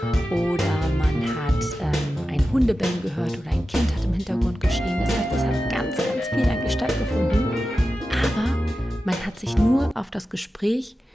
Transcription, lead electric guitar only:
Already playing: A4
0.15 G4
0.60 F4
1.04 G4
1.26 A4
4.64 F5
5.51 D#5
5.73 D5
5.97 C5
6.17 D#5
6.86 D5
7.09 C5
7.30 A4
7.53 A#4
7.70 A#4
7.75 G#4

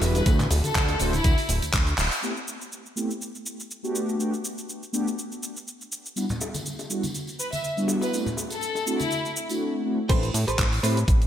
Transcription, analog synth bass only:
0.02 E1
0.26 D2
0.51 D1
0.64 D2
0.75 D2
1.00 D1
1.24 D2
1.49 D1
1.62 D2
1.73 D2
1.98 D1
10.10 A1
10.34 A2
10.48 A1
10.59 A1
10.83 A2
11.08 A1

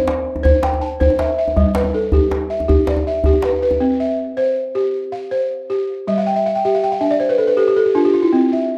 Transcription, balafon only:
Already playing: C5 D5
0.43 C5
0.63 G5
0.81 A5
1.00 C5
1.19 E5
1.38 E5
1.56 G3
1.75 B4
1.94 A4
2.13 G4
2.50 E5
2.68 G4
2.88 D5
3.07 E5
3.26 G4
3.44 B4
3.62 B4
3.80 C4
4.00 E5
4.37 C5
4.75 G4
5.12 F5
5.31 C5
5.70 G4
6.07 G3 E5
6.18 F5
6.27 G5
6.36 E5
6.46 F5
6.55 G5
6.65 G4 E5
6.75 F5
6.83 G5
6.92 F5
7.01 D4 E5
7.11 D5
7.20 C5
7.29 B4
7.38 A4
7.47 B4
7.57 G4 A4
7.68 G4
7.77 A4
7.86 G4
7.95 D4 F4
8.05 G4
8.14 F4
8.22 E4
8.33 C4
8.53 E5

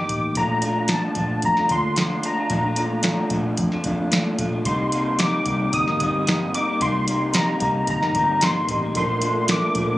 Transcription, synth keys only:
Already playing: D6
0.37 A#5
0.92 A5
1.45 A#5
1.72 C6
2.26 A#5
4.66 C6
5.19 D6
5.74 D#6
6.55 D6
6.82 C6
7.36 A#5
7.90 A#5
8.44 C6
8.97 C6
9.51 D6

